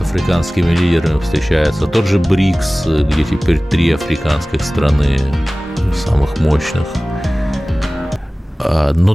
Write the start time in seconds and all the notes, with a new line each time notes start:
Already playing: C3 G3 A#3 C4 D#4 A#4
0.03 G1
0.18 F1 F3 G#3 C4 F4 C5, closed hi-hat
0.33 closed hi-hat
0.48 closed hi-hat
0.62 F1 G#3 C4 F4 C5
0.77 clap, closed hi-hat
1.06 A#1 A#4, kick, closed hi-hat
1.21 G#3 C4 F4 C5
1.36 kick, closed hi-hat
1.50 G#3 C4 F4 C5
1.65 G#1 C5, closed hi-hat
1.80 closed hi-hat
1.95 clap, closed hi-hat
2.24 G1 F5, closed hi-hat
2.53 F1 C#3 A#3 C#4 F4 C5 D#5, kick, closed hi-hat
2.68 closed hi-hat
2.83 C#5, closed hi-hat
2.98 G#1, kick
3.12 A#1 A#4, clap, closed hi-hat
3.41 kick, closed hi-hat
3.71 C#2, closed hi-hat
4.00 A#3 C#4 F4 C5, closed hi-hat
4.15 closed hi-hat
4.30 F2, clap, closed hi-hat
4.59 F1 A#3 C#4 F4 C5, closed hi-hat
4.74 C#2
4.88 D#2 D#3 G3 A#3 D#4 G4 A#4, kick, closed hi-hat
5.03 closed hi-hat
5.18 closed hi-hat
5.33 D#2 G3 A#3 D#4 A#4, kick
5.47 clap, closed hi-hat
5.77 F2 A#4, kick, closed hi-hat
5.91 G3 A#3 D#4 A#4
6.06 kick, closed hi-hat
6.21 G3 A#3 D#4 A#4
6.36 D#2 C5, closed hi-hat
6.51 closed hi-hat
6.65 clap, closed hi-hat
6.95 A#1 F5, closed hi-hat
7.24 C2 D#3 G3 C4 D#4 A#4 D#5, kick, closed hi-hat
7.53 C#5, closed hi-hat
7.68 D#2, kick
7.83 F2 D#5, clap, closed hi-hat
8.12 kick, closed hi-hat